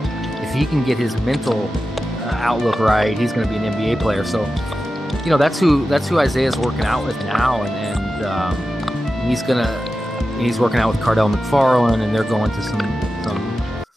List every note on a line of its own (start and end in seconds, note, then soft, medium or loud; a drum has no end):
0.02 0.28 A1 loud
0.02 0.30 A2 medium
0.02 0.31 E3 medium
0.02 0.32 A3 loud
0.02 0.31 C4 loud
0.02 0.32 E4 loud
0.02 0.64 A4 loud
0.02 kick loud
0.02 ride loud
0.31 0.58 A2 medium
0.31 0.59 E3 medium
0.31 0.60 A3 medium
0.31 0.60 C4 loud
0.31 0.60 E4 loud
0.31 ride medium
0.59 0.87 A2 loud
0.59 0.87 E3 loud
0.59 0.89 A3 loud
0.59 0.89 C4 loud
0.59 0.89 E4 loud
0.59 1.18 G4 medium
0.59 kick loud
0.59 snare loud
0.59 ride medium
0.88 1.15 A2 medium
0.88 1.15 E3 medium
0.88 1.16 A3 medium
0.88 1.17 C4 loud
0.88 1.17 E4 medium
0.88 ride medium
1.16 1.43 A2 loud
1.16 1.64 A2 medium
1.16 1.44 E3 loud
1.16 1.45 A3 loud
1.16 1.45 C4 loud
1.16 1.45 E4 loud
1.16 kick loud
1.16 ride loud
1.45 1.73 A2 medium
1.45 1.73 E3 loud
1.45 1.73 A3 medium
1.45 1.74 C4 medium
1.45 1.74 E4 medium
1.45 ride medium
1.74 1.86 A1 loud
1.74 2.00 A2 medium
1.74 2.01 E3 loud
1.74 2.01 A3 loud
1.74 2.02 C4 loud
1.74 2.02 E4 loud
1.74 kick loud
1.74 snare loud
1.74 ride loud
1.88 2.00 G1 medium
2.01 2.14 A1 loud
2.01 2.29 A2 medium
2.01 2.29 E3 medium
2.01 2.29 A3 medium
2.01 2.29 C4 medium
2.01 2.30 E4 loud
2.01 ride medium
2.18 snare soft
2.30 2.55 A#1 loud
2.30 2.57 A#2 loud
2.30 2.58 D3 medium
2.30 2.60 A#3 medium
2.30 2.60 D4 loud
2.30 2.61 F4 loud
2.30 2.45 A#4 medium
2.30 kick loud
2.30 ride loud
2.59 2.85 A#2 medium
2.59 2.86 D3 loud
2.59 2.87 A#3 medium
2.59 2.88 D4 loud
2.59 2.88 F4 loud
2.59 3.12 D5 loud
2.59 ride medium
2.87 3.14 A#2 loud
2.87 3.14 D3 medium
2.87 3.16 A#3 loud
2.87 3.16 D4 loud
2.87 3.17 F4 loud
2.87 kick loud
2.87 snare loud
2.87 ride medium
3.15 3.42 A#2 medium
3.15 3.43 D3 medium
3.15 3.44 A#3 loud
3.15 3.45 D4 medium
3.15 3.45 F4 medium
3.15 3.45 D5 loud
3.15 ride medium
3.44 3.67 A#1 medium
3.44 3.70 A#2 loud
3.44 3.71 D3 loud
3.44 3.71 A#3 loud
3.44 3.72 D4 loud
3.44 3.73 F4 loud
3.44 4.00 E5 loud
3.44 kick loud
3.44 ride loud
3.71 3.98 A#2 medium
3.71 3.99 D3 medium
3.71 4.00 A#3 medium
3.71 4.01 D4 medium
3.71 4.01 F4 medium
3.71 ride medium
3.86 3.97 D2 medium
4.00 4.35 F2 loud
4.00 4.27 A#2 loud
4.00 4.28 D3 loud
4.00 4.28 A#3 loud
4.00 4.30 D4 loud
4.00 4.30 F4 loud
4.00 4.16 E5 loud
4.00 kick loud
4.00 snare loud
4.00 ride loud
4.15 4.55 D5 loud
4.28 4.55 A#2 medium
4.28 4.55 D3 medium
4.28 4.55 A#3 loud
4.28 4.58 D4 medium
4.28 4.58 F4 loud
4.28 ride medium
4.42 4.54 D2 medium
4.42 snare soft
4.56 4.80 G1 loud
4.56 4.83 G2 medium
4.56 4.83 D3 loud
4.56 4.84 G3 loud
4.56 4.84 A#3 loud
4.56 4.85 D4 loud
4.56 4.85 G4 loud
4.56 5.09 A#4 loud
4.56 kick loud
4.56 ride loud
4.84 5.11 G2 medium
4.84 5.12 D3 loud
4.84 5.12 G3 loud
4.84 5.13 A#3 loud
4.84 5.14 D4 loud
4.84 5.14 G4 loud
4.84 ride medium
5.12 5.39 G2 loud
5.12 5.40 D3 medium
5.12 5.40 G3 loud
5.12 5.41 A#3 loud
5.12 5.42 D4 loud
5.12 5.41 G4 loud
5.12 5.65 A4 medium
5.12 kick loud
5.12 snare loud
5.12 ride medium
5.40 5.67 G2 medium
5.40 5.67 D3 medium
5.40 5.68 G3 medium
5.40 5.68 A#3 medium
5.40 5.68 D4 medium
5.40 5.69 G4 medium
5.40 ride medium
5.68 5.96 G2 loud
5.68 6.16 G2 loud
5.68 5.97 D3 loud
5.68 5.97 G3 loud
5.68 5.98 A#3 loud
5.68 5.98 D4 loud
5.68 5.99 G4 loud
5.68 kick loud
5.68 ride loud
5.97 6.23 G2 loud
5.97 6.24 D3 medium
5.97 6.24 G3 medium
5.97 6.25 A#3 medium
5.97 6.25 D4 medium
5.97 6.26 G4 loud
5.97 ride medium
6.24 6.51 E2 medium
6.24 6.51 G2 loud
6.24 6.52 D3 loud
6.24 6.53 G3 medium
6.24 6.53 A#3 medium
6.24 6.53 D4 loud
6.24 6.54 G4 loud
6.24 kick loud
6.24 snare loud
6.24 ride loud
6.53 6.79 D2 medium
6.53 6.80 G2 medium
6.53 6.80 D3 medium
6.53 6.80 G3 medium
6.53 6.81 A#3 medium
6.53 6.81 D4 medium
6.53 6.81 G4 medium
6.53 ride medium
6.82 7.05 D2 loud
6.82 7.08 D3 medium
6.82 7.10 A3 medium
6.82 7.10 D4 loud
6.82 7.10 F4 medium
6.82 7.11 C5 medium
6.82 kick loud
6.82 crash medium
7.10 7.37 D3 medium
7.10 7.38 A3 medium
7.10 7.38 D4 loud
7.10 7.38 F4 loud
7.10 7.66 D5 loud
7.10 ride medium
7.38 7.65 D3 loud
7.38 7.66 A3 loud
7.38 7.66 D4 loud
7.38 7.67 F4 loud
7.38 kick loud
7.38 snare loud
7.38 ride loud
7.64 7.93 D3 medium
7.64 7.94 A3 medium
7.64 7.94 D4 medium
7.64 7.95 F4 medium
7.64 7.93 E5 loud
7.64 ride medium
7.91 8.18 D2 medium
7.91 8.21 D3 loud
7.91 8.22 A3 loud
7.91 8.22 D4 loud
7.91 8.21 F5 loud
7.91 kick loud
7.91 ride loud
7.96 8.22 F4 loud
8.20 8.49 D3 medium
8.20 8.51 A3 medium
8.20 8.50 D4 medium
8.20 8.51 F4 medium
8.20 9.03 D5 medium
8.20 ride medium
8.37 8.49 F2 medium
8.51 8.86 A1 loud
8.51 8.78 D3 loud
8.51 8.79 A3 loud
8.51 8.79 D4 loud
8.51 8.80 F4 loud
8.51 kick loud
8.51 snare loud
8.51 ride loud
8.79 9.06 D3 medium
8.79 9.08 A3 medium
8.79 9.06 D4 medium
8.79 9.07 F4 loud
8.79 ride medium
8.94 9.05 D3 medium
8.94 snare soft
9.04 9.33 A2 medium
9.04 9.34 E3 medium
9.04 9.62 E5 loud
9.04 ride medium
9.08 9.31 A1 loud
9.08 9.36 A3 medium
9.08 9.35 C4 medium
9.08 9.36 E4 loud
9.08 kick loud
9.35 9.62 A2 medium
9.35 9.63 E3 loud
9.35 9.64 A3 medium
9.35 9.64 C4 loud
9.35 9.64 E4 loud
9.35 ride medium
9.61 9.90 A2 loud
9.61 9.90 E3 loud
9.61 10.75 C5 loud
9.61 kick loud
9.61 ride loud
9.65 9.92 A3 loud
9.65 9.92 C4 loud
9.65 9.92 E4 loud
9.65 snare loud
9.91 10.18 A2 medium
9.91 10.18 E3 medium
9.91 10.20 A3 medium
9.91 10.19 C4 medium
9.91 10.20 E4 loud
9.91 ride medium
10.19 10.46 A2 loud
10.19 10.67 A2 medium
10.19 10.47 E3 loud
10.19 10.48 A3 loud
10.19 10.48 C4 loud
10.19 10.49 E4 loud
10.19 kick loud
10.19 ride loud
10.48 10.74 A2 loud
10.48 10.75 E3 medium
10.48 10.76 A3 medium
10.48 10.76 C4 medium
10.48 10.76 E4 loud
10.48 ride medium
10.75 10.89 A1 loud
10.75 11.02 A2 loud
10.75 11.03 E3 loud
10.75 11.04 A3 loud
10.75 11.04 C4 loud
10.75 11.04 E4 loud
10.75 kick loud
10.75 snare loud
10.75 ride loud
10.91 11.03 G1 medium
11.03 11.17 A1 loud
11.03 11.31 A2 medium
11.03 11.31 E3 medium
11.03 11.33 A3 loud
11.03 11.32 C4 medium
11.03 11.32 E4 loud
11.03 ride medium
11.32 11.56 A#1 loud
11.32 11.59 A#2 medium
11.32 11.60 D3 loud
11.32 11.60 A#3 loud
11.32 11.60 D4 loud
11.32 11.62 F4 loud
11.32 11.65 A#4 loud
11.32 kick loud
11.32 ride loud
11.60 11.88 A#2 medium
11.60 11.88 D3 medium
11.60 11.89 A#3 loud
11.60 11.89 D4 loud
11.60 11.90 F4 medium
11.60 12.19 D5 loud
11.60 ride medium
11.89 12.15 A#2 loud
11.89 12.16 D3 loud
11.89 12.16 A#3 loud
11.89 12.16 D4 loud
11.89 12.18 F4 loud
11.89 kick loud
11.89 snare loud
11.89 ride loud
12.16 12.44 A#2 medium
12.16 12.45 D3 loud
12.16 12.45 A#3 loud
12.16 12.45 D4 loud
12.16 12.46 F4 medium
12.16 12.48 D5 loud
12.16 ride medium
12.45 12.69 A#1 loud
12.45 12.71 A#2 medium
12.45 12.72 D3 medium
12.45 12.72 A#3 medium
12.45 12.73 D4 loud
12.45 12.74 F4 loud
12.45 12.76 A#4 loud
12.45 kick loud
12.45 ride loud
12.72 13.00 A#2 medium
12.72 13.00 D3 medium
12.72 13.01 A#3 medium
12.72 13.01 D4 loud
12.72 13.02 F4 loud
12.72 13.32 A4 loud
12.72 ride medium
12.88 13.00 D2 medium
13.01 13.37 F2 loud
13.01 13.28 A#2 medium
13.01 13.29 D3 loud
13.01 13.29 A#3 loud
13.01 13.30 D4 loud
13.01 13.31 F4 loud
13.01 kick loud
13.01 snare loud
13.01 ride loud
13.29 13.56 A#2 medium
13.29 13.57 D3 medium
13.29 13.57 A#3 medium
13.29 13.57 D4 medium
13.29 13.59 F4 loud
13.29 13.58 G4 loud
13.29 ride medium
13.45 13.57 A#2 loud
13.57 13.82 F1 loud
13.57 13.84 F2 medium
13.57 13.84 C3 medium
13.57 13.84 F3 loud
13.57 13.84 A3 loud
13.57 13.84 C4 loud
13.57 13.84 F4 loud
13.57 kick loud
13.57 ride loud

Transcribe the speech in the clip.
if he can get his mental uh, outlook right, he's going to be an NBA player. So, you know, that's who that's who Isaiah's working out with now, and and um, he's gonna he's working out with Cardell McFarland, and they're going to some some